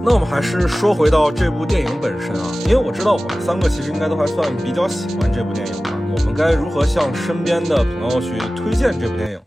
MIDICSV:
0, 0, Header, 1, 4, 480
1, 0, Start_track
1, 0, Key_signature, -2, "minor"
1, 0, Tempo, 638298
1, 77, Time_signature, 4, 2, 24, 8
1, 6966, End_track
2, 0, Start_track
2, 0, Title_t, "Nylon-string guitar"
2, 0, Program_c, 0, 24
2, 0, Note_on_c, 0, 53, 77
2, 0, Note_on_c, 0, 60, 67
2, 0, Note_on_c, 0, 65, 55
2, 0, Note_on_c, 0, 69, 63
2, 76, Note_on_c, 0, 46, 83
2, 127, Note_off_c, 0, 60, 0
2, 128, Note_off_c, 0, 69, 0
2, 318, Note_on_c, 0, 58, 56
2, 554, Note_off_c, 0, 53, 0
2, 557, Note_on_c, 0, 53, 58
2, 795, Note_off_c, 0, 65, 0
2, 798, Note_on_c, 0, 62, 49
2, 1029, Note_off_c, 0, 46, 0
2, 1038, Note_on_c, 0, 46, 73
2, 1278, Note_on_c, 0, 70, 64
2, 1514, Note_off_c, 0, 53, 0
2, 1517, Note_on_c, 0, 53, 67
2, 1753, Note_off_c, 0, 62, 0
2, 1756, Note_on_c, 0, 62, 57
2, 1996, Note_off_c, 0, 46, 0
2, 1999, Note_on_c, 0, 43, 77
2, 2237, Note_off_c, 0, 58, 0
2, 2240, Note_on_c, 0, 58, 60
2, 2480, Note_off_c, 0, 53, 0
2, 2483, Note_on_c, 0, 53, 64
2, 2720, Note_off_c, 0, 62, 0
2, 2723, Note_on_c, 0, 62, 50
2, 2949, Note_off_c, 0, 43, 0
2, 2958, Note_on_c, 0, 43, 74
2, 3200, Note_off_c, 0, 70, 0
2, 3203, Note_on_c, 0, 70, 60
2, 3437, Note_off_c, 0, 53, 0
2, 3440, Note_on_c, 0, 53, 65
2, 3676, Note_off_c, 0, 62, 0
2, 3685, Note_on_c, 0, 62, 58
2, 3915, Note_off_c, 0, 43, 0
2, 3924, Note_on_c, 0, 43, 84
2, 4152, Note_off_c, 0, 58, 0
2, 4161, Note_on_c, 0, 58, 60
2, 4393, Note_off_c, 0, 53, 0
2, 4396, Note_on_c, 0, 53, 60
2, 4630, Note_off_c, 0, 62, 0
2, 4639, Note_on_c, 0, 62, 55
2, 4872, Note_off_c, 0, 43, 0
2, 4881, Note_on_c, 0, 43, 79
2, 5115, Note_off_c, 0, 70, 0
2, 5124, Note_on_c, 0, 70, 61
2, 5359, Note_off_c, 0, 53, 0
2, 5362, Note_on_c, 0, 53, 74
2, 5591, Note_off_c, 0, 62, 0
2, 5600, Note_on_c, 0, 62, 59
2, 5832, Note_off_c, 0, 53, 0
2, 5835, Note_on_c, 0, 53, 84
2, 5892, Note_off_c, 0, 62, 0
2, 5893, Note_off_c, 0, 43, 0
2, 5893, Note_off_c, 0, 58, 0
2, 5894, Note_off_c, 0, 70, 0
2, 6085, Note_on_c, 0, 60, 56
2, 6312, Note_off_c, 0, 60, 0
2, 6321, Note_on_c, 0, 60, 71
2, 6558, Note_on_c, 0, 65, 57
2, 6792, Note_off_c, 0, 53, 0
2, 6795, Note_on_c, 0, 53, 74
2, 6966, Note_off_c, 0, 53, 0
2, 6966, Note_off_c, 0, 60, 0
2, 6966, Note_off_c, 0, 65, 0
2, 6966, End_track
3, 0, Start_track
3, 0, Title_t, "Analog synth pad"
3, 0, Program_c, 1, 89
3, 0, Note_on_c, 1, 53, 71
3, 74, Note_on_c, 1, 62, 69
3, 77, Note_on_c, 1, 70, 85
3, 79, Note_on_c, 1, 46, 78
3, 1968, Note_off_c, 1, 53, 0
3, 1976, Note_off_c, 1, 62, 0
3, 1979, Note_off_c, 1, 46, 0
3, 1998, Note_on_c, 1, 65, 73
3, 1999, Note_on_c, 1, 43, 84
3, 2000, Note_on_c, 1, 55, 72
3, 5807, Note_off_c, 1, 70, 0
3, 5808, Note_off_c, 1, 43, 0
3, 5808, Note_off_c, 1, 55, 0
3, 5808, Note_off_c, 1, 65, 0
3, 5827, Note_on_c, 1, 69, 89
3, 5829, Note_on_c, 1, 53, 69
3, 5830, Note_on_c, 1, 60, 72
3, 5832, Note_on_c, 1, 41, 79
3, 6966, Note_off_c, 1, 41, 0
3, 6966, Note_off_c, 1, 53, 0
3, 6966, Note_off_c, 1, 60, 0
3, 6966, Note_off_c, 1, 69, 0
3, 6966, End_track
4, 0, Start_track
4, 0, Title_t, "Drums"
4, 74, Note_on_c, 9, 36, 105
4, 79, Note_on_c, 9, 82, 43
4, 150, Note_off_c, 9, 36, 0
4, 154, Note_off_c, 9, 82, 0
4, 449, Note_on_c, 9, 36, 54
4, 456, Note_on_c, 9, 82, 43
4, 524, Note_off_c, 9, 36, 0
4, 531, Note_off_c, 9, 82, 0
4, 550, Note_on_c, 9, 39, 68
4, 557, Note_on_c, 9, 82, 31
4, 625, Note_off_c, 9, 39, 0
4, 632, Note_off_c, 9, 82, 0
4, 794, Note_on_c, 9, 36, 93
4, 798, Note_on_c, 9, 82, 71
4, 869, Note_off_c, 9, 36, 0
4, 874, Note_off_c, 9, 82, 0
4, 936, Note_on_c, 9, 82, 41
4, 1011, Note_off_c, 9, 82, 0
4, 1034, Note_on_c, 9, 36, 55
4, 1037, Note_on_c, 9, 82, 31
4, 1109, Note_off_c, 9, 36, 0
4, 1112, Note_off_c, 9, 82, 0
4, 1273, Note_on_c, 9, 36, 90
4, 1277, Note_on_c, 9, 82, 73
4, 1349, Note_off_c, 9, 36, 0
4, 1352, Note_off_c, 9, 82, 0
4, 1406, Note_on_c, 9, 39, 70
4, 1413, Note_on_c, 9, 82, 42
4, 1481, Note_off_c, 9, 39, 0
4, 1488, Note_off_c, 9, 82, 0
4, 1520, Note_on_c, 9, 82, 31
4, 1595, Note_off_c, 9, 82, 0
4, 1763, Note_on_c, 9, 82, 33
4, 1792, Note_off_c, 9, 82, 0
4, 1792, Note_on_c, 9, 82, 38
4, 1830, Note_off_c, 9, 82, 0
4, 1830, Note_on_c, 9, 82, 42
4, 1863, Note_off_c, 9, 82, 0
4, 1863, Note_on_c, 9, 82, 44
4, 1899, Note_off_c, 9, 82, 0
4, 1899, Note_on_c, 9, 82, 52
4, 1925, Note_off_c, 9, 82, 0
4, 1925, Note_on_c, 9, 82, 52
4, 1953, Note_off_c, 9, 82, 0
4, 1953, Note_on_c, 9, 82, 57
4, 1980, Note_off_c, 9, 82, 0
4, 1980, Note_on_c, 9, 82, 63
4, 1996, Note_on_c, 9, 36, 101
4, 2055, Note_off_c, 9, 82, 0
4, 2071, Note_off_c, 9, 36, 0
4, 2254, Note_on_c, 9, 82, 75
4, 2329, Note_off_c, 9, 82, 0
4, 2390, Note_on_c, 9, 82, 42
4, 2465, Note_off_c, 9, 82, 0
4, 2483, Note_on_c, 9, 39, 65
4, 2490, Note_on_c, 9, 82, 32
4, 2558, Note_off_c, 9, 39, 0
4, 2565, Note_off_c, 9, 82, 0
4, 2717, Note_on_c, 9, 36, 99
4, 2733, Note_on_c, 9, 82, 71
4, 2792, Note_off_c, 9, 36, 0
4, 2808, Note_off_c, 9, 82, 0
4, 2811, Note_on_c, 9, 82, 57
4, 2867, Note_off_c, 9, 82, 0
4, 2867, Note_on_c, 9, 82, 41
4, 2889, Note_off_c, 9, 82, 0
4, 2889, Note_on_c, 9, 82, 46
4, 2964, Note_off_c, 9, 82, 0
4, 2964, Note_on_c, 9, 82, 32
4, 3040, Note_off_c, 9, 82, 0
4, 3207, Note_on_c, 9, 82, 65
4, 3282, Note_off_c, 9, 82, 0
4, 3335, Note_on_c, 9, 39, 70
4, 3342, Note_on_c, 9, 82, 43
4, 3410, Note_off_c, 9, 39, 0
4, 3417, Note_off_c, 9, 82, 0
4, 3449, Note_on_c, 9, 82, 31
4, 3524, Note_off_c, 9, 82, 0
4, 3690, Note_on_c, 9, 82, 70
4, 3765, Note_off_c, 9, 82, 0
4, 3825, Note_on_c, 9, 82, 41
4, 3900, Note_off_c, 9, 82, 0
4, 3920, Note_on_c, 9, 36, 104
4, 3929, Note_on_c, 9, 82, 29
4, 3995, Note_off_c, 9, 36, 0
4, 4004, Note_off_c, 9, 82, 0
4, 4171, Note_on_c, 9, 82, 70
4, 4247, Note_off_c, 9, 82, 0
4, 4253, Note_on_c, 9, 82, 56
4, 4305, Note_off_c, 9, 82, 0
4, 4305, Note_on_c, 9, 82, 37
4, 4332, Note_off_c, 9, 82, 0
4, 4332, Note_on_c, 9, 82, 45
4, 4404, Note_on_c, 9, 39, 64
4, 4407, Note_off_c, 9, 82, 0
4, 4411, Note_on_c, 9, 82, 27
4, 4479, Note_off_c, 9, 39, 0
4, 4487, Note_off_c, 9, 82, 0
4, 4640, Note_on_c, 9, 36, 93
4, 4652, Note_on_c, 9, 82, 68
4, 4715, Note_off_c, 9, 36, 0
4, 4727, Note_off_c, 9, 82, 0
4, 4792, Note_on_c, 9, 82, 37
4, 4867, Note_off_c, 9, 82, 0
4, 4880, Note_on_c, 9, 36, 56
4, 4896, Note_on_c, 9, 82, 31
4, 4955, Note_off_c, 9, 36, 0
4, 4971, Note_off_c, 9, 82, 0
4, 5120, Note_on_c, 9, 36, 91
4, 5134, Note_on_c, 9, 82, 67
4, 5195, Note_off_c, 9, 36, 0
4, 5210, Note_off_c, 9, 82, 0
4, 5265, Note_on_c, 9, 39, 67
4, 5272, Note_on_c, 9, 82, 39
4, 5340, Note_off_c, 9, 39, 0
4, 5347, Note_off_c, 9, 82, 0
4, 5375, Note_on_c, 9, 82, 30
4, 5450, Note_off_c, 9, 82, 0
4, 5611, Note_on_c, 9, 82, 69
4, 5687, Note_off_c, 9, 82, 0
4, 5749, Note_on_c, 9, 82, 41
4, 5824, Note_off_c, 9, 82, 0
4, 5840, Note_on_c, 9, 36, 104
4, 5856, Note_on_c, 9, 82, 28
4, 5915, Note_off_c, 9, 36, 0
4, 5931, Note_off_c, 9, 82, 0
4, 6089, Note_on_c, 9, 82, 71
4, 6164, Note_off_c, 9, 82, 0
4, 6323, Note_on_c, 9, 39, 67
4, 6330, Note_on_c, 9, 82, 28
4, 6398, Note_off_c, 9, 39, 0
4, 6405, Note_off_c, 9, 82, 0
4, 6560, Note_on_c, 9, 36, 89
4, 6569, Note_on_c, 9, 82, 65
4, 6635, Note_off_c, 9, 36, 0
4, 6644, Note_off_c, 9, 82, 0
4, 6705, Note_on_c, 9, 82, 37
4, 6780, Note_off_c, 9, 82, 0
4, 6809, Note_on_c, 9, 82, 30
4, 6885, Note_off_c, 9, 82, 0
4, 6966, End_track
0, 0, End_of_file